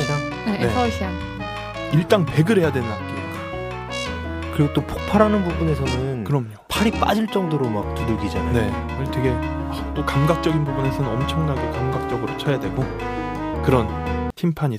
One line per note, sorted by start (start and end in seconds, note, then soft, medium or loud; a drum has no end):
0.00 0.61 B1 medium
0.00 0.29 D5 loud
0.13 0.28 D3 medium
0.13 0.28 D4 medium
0.13 0.28 D5 medium
0.13 high conga soft
0.31 0.60 F#3 medium
0.31 0.61 F#4 medium
0.31 0.64 B4 medium
0.31 0.61 F#5 medium
0.31 high conga soft
0.31 high timbale medium
0.31 claves medium
0.48 high conga loud
0.48 high timbale medium
0.66 1.16 E2 loud
0.66 0.96 B3 medium
0.66 0.96 B4 medium
0.66 1.06 C#5 loud
0.66 0.97 B5 medium
0.66 high conga soft
0.85 high conga soft
0.85 high timbale medium
0.85 claves medium
1.02 1.32 D4 medium
1.02 1.39 B4 medium
1.02 1.32 D5 medium
1.02 1.32 D6 medium
1.02 high conga soft
1.20 2.04 A1 loud
1.20 high conga medium
1.20 high timbale medium
1.37 1.68 G#3 medium
1.37 1.68 G#4 medium
1.37 1.72 D#5 loud
1.37 1.68 G#5 medium
1.37 high conga medium
1.55 high conga soft
1.55 high timbale loud
1.55 claves medium
1.74 2.04 E3 medium
1.74 2.04 E4 medium
1.74 2.07 C#5 medium
1.74 2.04 E5 medium
1.74 high conga soft
1.74 high timbale medium
1.91 high conga medium
2.09 2.59 A2 medium
2.09 2.24 C#4 medium
2.09 2.25 C#5 medium
2.09 2.25 C#6 medium
2.09 high conga soft
2.09 high timbale medium
2.27 2.42 G#3 medium
2.27 2.42 G#4 medium
2.27 2.43 G#5 medium
2.27 high conga soft
2.27 low conga medium
2.27 high timbale medium
2.27 claves medium
2.45 2.60 E3 medium
2.45 2.60 E4 medium
2.45 2.60 E5 medium
2.45 high conga soft
2.63 3.47 F#2 medium
2.63 2.93 G#3 medium
2.63 2.93 G#4 medium
2.63 2.81 A4 medium
2.63 2.94 G#5 medium
2.63 high conga medium
2.63 high timbale loud
2.63 claves medium
2.81 3.02 C#5 loud
2.81 high timbale medium
2.99 3.14 C#3 medium
2.99 3.14 C#4 medium
2.99 3.37 B4 medium
2.99 3.14 C#5 medium
2.99 high conga soft
3.17 3.47 E3 medium
3.17 3.47 E4 medium
3.17 3.47 E5 medium
3.17 high conga soft
3.17 high timbale medium
3.17 claves medium
3.34 3.74 C#5 medium
3.34 high conga loud
3.34 high timbale medium
3.52 4.03 B1 medium
3.52 3.82 F#3 medium
3.52 3.82 F#4 medium
3.52 3.82 F#5 medium
3.52 high conga soft
3.71 3.90 A4 medium
3.71 high conga soft
3.71 high timbale medium
3.71 claves medium
3.89 4.18 B3 medium
3.89 4.18 B4 medium
3.89 4.07 C#5 loud
3.89 4.18 B5 medium
3.89 high conga soft
4.06 4.90 E2 loud
4.06 4.45 B4 medium
4.06 high conga medium
4.06 high timbale medium
4.06 low timbale medium
4.24 4.54 E3 medium
4.24 4.54 E4 medium
4.24 4.54 E5 medium
4.24 high conga medium
4.42 4.80 C#5 loud
4.42 high conga soft
4.42 high timbale loud
4.42 claves medium
4.60 4.90 D#3 medium
4.60 4.90 D#4 medium
4.60 4.90 D#5 medium
4.60 high conga soft
4.60 high timbale medium
4.78 4.96 G#4 medium
4.78 high conga loud
4.95 5.46 E2 medium
4.95 5.11 B3 medium
4.95 5.11 B4 medium
4.95 5.16 C#5 loud
4.95 5.11 B5 medium
4.95 high conga soft
4.95 high timbale medium
5.13 5.28 E3 medium
5.13 5.29 E4 medium
5.13 5.53 B4 medium
5.13 5.29 E5 medium
5.13 high conga soft
5.13 low conga medium
5.13 high timbale medium
5.13 claves medium
5.32 5.47 D#3 medium
5.32 5.47 D#4 medium
5.32 5.47 D#5 medium
5.32 high conga soft
5.50 5.83 D#2 loud
5.50 5.79 F#3 medium
5.50 5.79 E4 medium
5.50 5.85 C#5 medium
5.50 5.79 E5 medium
5.50 high conga medium
5.50 high timbale loud
5.50 low timbale medium
5.50 claves medium
5.68 high conga medium
5.68 high timbale medium
5.85 5.99 D#2 medium
5.85 5.97 C#4 medium
5.85 5.97 D#4 loud
5.85 5.97 G4 medium
5.85 5.95 A#4 loud
5.85 high conga loud
5.85 high timbale loud
5.85 claves loud
6.75 6.88 D#2 loud
6.75 6.87 C#4 loud
6.75 6.87 D#4 loud
6.75 6.87 G4 loud
6.75 6.84 A#4 loud
6.75 high conga loud
6.75 high timbale loud
6.75 claves loud
6.92 7.06 D#2 medium
6.92 7.04 C#4 loud
6.92 7.05 D#4 loud
6.92 7.04 G4 loud
6.92 7.02 A#4 medium
6.92 high conga loud
6.92 high timbale loud
6.92 claves loud
7.28 7.66 B3 loud
7.28 high conga soft
7.28 low agogo loud
7.28 claves medium
7.46 7.76 D#3 medium
7.46 7.76 D#4 medium
7.46 7.76 G#4 medium
7.46 high conga soft
7.64 7.84 D#4 loud
7.64 high conga medium
7.64 low agogo medium
7.82 8.32 D#2 medium
7.82 8.11 A#2 medium
7.82 8.11 A#3 medium
7.82 8.17 C#4 loud
7.82 8.12 A#4 medium
7.82 high conga soft
8.00 high conga soft
8.00 low conga medium
8.00 low agogo loud
8.00 claves medium
8.17 8.32 D#3 medium
8.17 8.67 B3 medium
8.17 8.32 D#4 medium
8.17 8.33 G#4 medium
8.17 high conga soft
8.17 low agogo medium
8.35 9.18 D#2 medium
8.35 8.65 B2 medium
8.35 8.65 B3 medium
8.35 8.65 A#4 medium
8.35 high conga medium
8.35 low agogo loud
8.35 claves medium
8.71 9.01 A#2 medium
8.71 9.01 A#3 medium
8.71 8.79 C#4 loud
8.71 9.01 A#4 medium
8.71 high conga soft
8.71 low agogo loud
8.88 9.91 D#4 loud
8.88 high conga soft
8.88 low agogo loud
8.88 claves medium
9.06 9.36 C#3 medium
9.06 9.36 C#4 medium
9.06 9.37 D#4 medium
9.06 high conga loud
9.24 9.74 D#2 medium
9.24 high conga soft
9.24 low agogo medium
9.42 9.57 C#3 medium
9.42 9.57 C#4 medium
9.42 9.57 D#4 medium
9.42 high conga soft
9.42 low agogo loud
9.42 claves medium
9.59 9.89 C#3 medium
9.59 9.89 C#4 medium
9.59 9.89 D#4 medium
9.59 high conga soft
9.78 10.62 C#2 loud
9.78 high conga medium
9.78 low timbale medium
9.78 low agogo medium
9.95 10.25 C#3 loud
9.95 10.25 C#4 loud
9.95 10.25 C#5 loud
9.95 high conga medium
10.13 10.46 C#4 loud
10.13 high conga soft
10.13 low agogo loud
10.13 claves medium
10.31 10.61 E3 medium
10.31 10.61 E4 medium
10.31 10.61 G#4 medium
10.31 high conga soft
10.48 10.56 E4 loud
10.48 high conga loud
10.48 low agogo medium
10.66 11.17 G#1 medium
10.66 10.96 C#3 loud
10.66 10.96 C#4 medium
10.66 11.00 D#4 loud
10.66 10.97 C#5 medium
10.66 high conga soft
10.85 high conga soft
10.85 low conga medium
10.85 low agogo loud
10.85 claves medium
11.02 11.18 E3 medium
11.02 11.52 C#4 loud
11.02 11.18 E4 medium
11.02 11.18 G#4 medium
11.02 high conga soft
11.02 low agogo medium
11.20 12.04 D#2 medium
11.20 11.50 C#3 medium
11.20 11.51 C#4 medium
11.20 11.51 C#5 medium
11.20 high conga medium
11.20 low timbale medium
11.20 low agogo loud
11.20 claves medium
11.55 11.86 A#2 medium
11.55 11.86 A#3 medium
11.55 11.73 D#4 loud
11.55 11.86 A#4 medium
11.55 high conga soft
11.55 high timbale loud
11.55 low agogo medium
11.73 12.50 G4 loud
11.73 high timbale loud
11.73 low agogo loud
11.73 claves medium
11.92 12.22 C#3 medium
11.92 12.22 C#4 medium
11.92 12.22 D#4 medium
11.92 high conga loud
11.92 low timbale medium
12.10 12.60 A#1 loud
12.10 high conga soft
12.10 low agogo medium
12.27 12.43 C#3 medium
12.27 12.43 C#4 medium
12.27 12.43 D#4 medium
12.27 high conga soft
12.27 low timbale medium
12.27 low agogo loud
12.27 claves medium
12.45 12.75 C#3 medium
12.45 12.75 C#4 medium
12.45 12.75 D#4 medium
12.45 high conga soft
12.45 low timbale medium
12.64 13.48 G#1 loud
12.64 high conga medium
12.64 low timbale medium
12.64 low agogo medium
12.82 13.11 A#2 loud
12.82 13.11 A#3 medium
12.82 13.11 A#4 loud
12.82 high conga medium
12.82 low timbale loud
12.99 13.39 B3 loud
12.99 high conga soft
12.99 low agogo loud
12.99 claves medium
13.17 13.46 D#3 medium
13.17 13.47 D#4 medium
13.17 13.47 G#4 medium
13.17 high conga soft
13.35 13.57 D#4 loud
13.35 high conga loud
13.35 low agogo medium
13.53 14.03 D#2 medium
13.53 13.82 A#2 medium
13.53 13.82 A#3 medium
13.53 13.90 C#4 loud
13.53 13.83 A#4 medium
13.53 high conga soft
13.71 high conga soft
13.71 low conga medium
13.71 low agogo loud
13.71 claves medium
13.88 14.03 D#3 medium
13.88 14.30 B3 loud
13.88 14.04 D#4 medium
13.88 14.04 G#4 medium
13.88 high conga soft
13.88 low agogo medium
14.06 14.30 D#2 loud
14.06 14.30 B2 medium
14.06 14.30 B3 medium
14.06 14.30 A#4 medium
14.06 high conga medium
14.06 low agogo loud
14.06 claves medium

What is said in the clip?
시향? 네, 네. 서울시향. 일당 100을 해야 되는 악기예요. 그리고 또 폭발하는 부분에서는 그럼요. 팔이 빠질 정도로 막 두들기잖아요. 네. 되게 아, 또 감각적인 부분에서는 엄청나게 감각적으로 쳐야 되고 그런 팀파니